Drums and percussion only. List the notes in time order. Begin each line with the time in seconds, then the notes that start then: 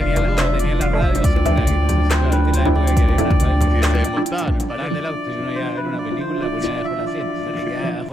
0.16 closed hi-hat, low conga
0.38 snare, clap, closed hi-hat
0.59 closed hi-hat
0.81 closed hi-hat
1.02 kick
1.15 closed hi-hat, high bongo
1.24 kick, closed hi-hat
1.36 high bongo
1.45 closed hi-hat, low conga
1.57 kick, high bongo
1.67 closed hi-hat, high conga
1.89 closed hi-hat, low conga
2.11 snare, clap, closed hi-hat
2.32 closed hi-hat, high bongo
2.54 closed hi-hat
2.65 low conga
2.76 high bongo
2.87 closed hi-hat
2.97 kick, closed hi-hat
3.09 high bongo
3.18 closed hi-hat, low conga
3.30 kick, high bongo, high conga
3.40 closed hi-hat, high conga
3.61 closed hi-hat, low conga
3.83 snare, clap, closed hi-hat
3.95 high bongo
4.04 closed hi-hat
4.26 closed hi-hat
4.38 closed hi-hat
4.48 kick
4.60 closed hi-hat, high bongo